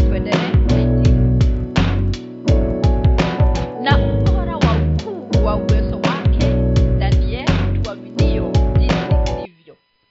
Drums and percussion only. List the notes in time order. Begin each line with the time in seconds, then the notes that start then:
0.33 snare, clap, closed hi-hat
0.54 kick
0.69 snare, closed hi-hat
1.05 kick, closed hi-hat
1.41 kick, closed hi-hat
1.76 snare, clap, closed hi-hat
2.14 closed hi-hat
2.48 kick, closed hi-hat
2.83 kick, closed hi-hat
3.04 kick
3.19 snare, clap, closed hi-hat
3.40 kick
3.55 snare, closed hi-hat
3.90 kick, closed hi-hat
4.26 kick, closed hi-hat
4.62 snare, clap, closed hi-hat
4.99 closed hi-hat
5.33 kick, closed hi-hat
5.69 kick, closed hi-hat
6.04 snare, clap, closed hi-hat
6.25 kick
6.40 snare, closed hi-hat
6.76 kick, closed hi-hat
7.12 kick, closed hi-hat
7.48 snare, clap, closed hi-hat
7.85 closed hi-hat
8.19 kick, closed hi-hat
8.55 kick, closed hi-hat
8.76 kick
8.90 snare, clap, closed hi-hat
9.11 kick
9.26 closed hi-hat